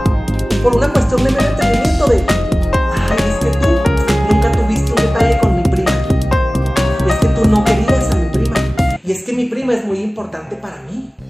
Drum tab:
CC |----------------|x---------------|----------------|----------------|
HH |x-xxx-xxx-xxx-xx|x-xxx-xxx-xxx-xx|x-xxx-xxx-xxx-xx|x-xxx-xxx-xxx-xx|
CP |----------------|----x-------x---|----x-------x---|----x-------x---|
SD |----o---o-ooo-oo|----o-------o---|----o-------o---|----o-------o---|
BD |o-------o-------|o-o---o-o-------|o-o---o-o-----o-|o-o---o-o-------|

CC |----------------|
HH |x-xxx-xxx-xxx-ox|
CP |----x-------x---|
SD |----o-------o---|
BD |o-o---o-o-----o-|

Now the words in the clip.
por una cuestión de mero entendimiento de, ay, es que tú nunca tuviste un detalle con mi prima. Es que tú no querías a mi prima. Y es que mi prima es muy importante para mí.